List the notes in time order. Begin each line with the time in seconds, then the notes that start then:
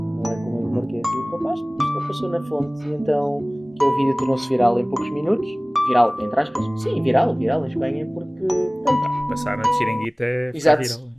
Already playing: A2 E3 A5
0.23 A3 A5
0.61 C#4
1.05 C#6
1.40 E4
1.79 D3 D6
2.19 B3
2.59 D3
2.99 A3
3.39 F#4
3.80 A4 B5
4.18 C3 C6
4.59 G3
4.96 D#4 C6
5.38 G4
5.76 D6
6.18 C5
6.55 A2 C6
6.96 E3
7.36 C4
7.75 E4
8.50 A4 A5
8.87 D3 B5
9.28 B3
9.64 B4 B5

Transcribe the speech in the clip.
Não é como a do Uhum. Marquês. E o rapaz passou na fonte e então aquele vídeo tornou-se viral em poucos minutos. Viral, entre aspas. Sim, viral, viral em Espanha, porque. Pronto. Pá, Passar no Chiringuito é Exato, viral.